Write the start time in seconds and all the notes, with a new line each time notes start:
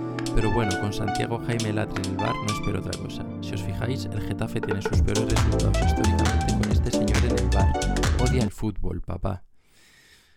Already playing: B2 B3 C#4 D4 E4 F#4 A4 D6
0.19 finger snap
0.26 open hi-hat
0.41 A5
0.63 F#5
0.71 open hi-hat
1.08 F#5
1.15 D3 F3 C4 D4 E4, open hi-hat
1.35 G4
1.51 C5, finger snap
1.60 open hi-hat
1.96 finger snap
2.04 open hi-hat
2.19 A5
2.26 C6
2.48 D6, open hi-hat
2.63 D6
2.93 G2 A#3 D4, open hi-hat
4.63 cross-stick
4.71 cross-stick
4.85 cross-stick
4.93 A1 C4 E4 G4 A4, kick, shaker
5.08 shaker
5.15 C4 E4 G4 A4 C5, open hi-hat, shaker
5.30 A1, closed hi-hat, shaker
5.37 kick, clap, shaker
5.52 C4 E4 G4 A4 C5, closed hi-hat, shaker
5.60 open hi-hat, shaker
5.74 E5, closed hi-hat, shaker
5.82 G5, kick, shaker
5.96 C4 E4 G4 A4 C5, shaker
6.04 E2 A5, finger snap, open hi-hat, high conga, shaker
6.19 C4 E4 G4 A4 C5 A5, closed hi-hat, shaker
6.26 G5, kick, clap, shaker
6.41 G1, closed hi-hat, shaker
6.49 B1 C#4 D4 F#4, open hi-hat, high conga, shaker
6.63 finger snap, closed hi-hat, shaker
6.71 B1, kick, shaker
6.86 shaker
6.93 D4 F#4 A4 B4 D5, open hi-hat, high conga, shaker
7.08 B1, closed hi-hat, shaker
7.15 kick, clap, shaker
7.30 D4 F#4 A4 B4 D5, closed hi-hat, shaker
7.38 finger snap, open hi-hat, shaker
7.52 A5, closed hi-hat, shaker
7.60 kick, shaker
7.74 D4 F#4 A4 B4 D5 F#5, shaker
7.82 F#1, open hi-hat, shaker
7.96 D4 F#4 A4 B4 D5, finger snap, closed hi-hat, shaker
8.04 kick, clap, shaker
8.19 A1 F#5, closed hi-hat, shaker
8.26 D2 C4 E4 F4, open hi-hat, shaker
8.41 closed hi-hat, high conga, shaker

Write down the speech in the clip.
Pero bueno, con Santiago Jaime Latre en el bar no espero otra cosa. Si os fijáis, el Getafe tiene sus peores resultados históricamente con este señor en el bar. Odia el fútbol, papá.